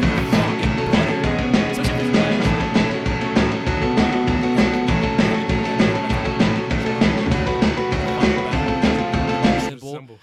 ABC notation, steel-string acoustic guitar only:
X:1
M:4/4
L:1/8
Q:1/4=198
K:A
V:1 name="Steel-string acoustic guitar"
[A,,E,F,A,CA] [F,A,CA] [A,,E,F,A,CA] [F,A,CA] [F,A,CA] [F,A,CA] [A,,E,F,A,CA] [F,A,CA] | [E,G,B,CG] [B,CG] [E,G,B,CG] [B,CG] [G,B,CG] [B,CG] [E,G,B,CG] [B,CG] | [A,,E,F,A,CA] [F,A,CA] [A,,E,F,A,CA] [F,A,CA] [F,A,CA] [F,A,CA] [A,,E,F,A,CA] [F,A,CA] | [D,F,B,FA] [B,FA] [D,F,B,FA] [B,FA] [F,B,FA] [B,FA] [D,F,B,FA] [B,FA] |
[A,,E,F,A,CA] [F,A,CA] [A,,E,F,A,CA] [F,A,CA] [F,A,CA] [F,A,CA] [A,,E,F,A,CA] [F,A,CA] | [A,,E,F,A,CA] [F,A,CA] [A,,E,F,A,CA] [F,A,CA] [F,A,CA] [F,A,CA] [A,,E,F,A,CA] [F,A,CA] | [D,F,A,FB] [A,FB] [D,F,A,FB] [A,FB] [F,A,FB] [A,FB] [D,F,A,FB] [A,FB] | [D,A,=C=FA] [CFA] [D,A,CFA] [CFA] [A,CFA] [CFA] [D,A,CFA] [CFA] |]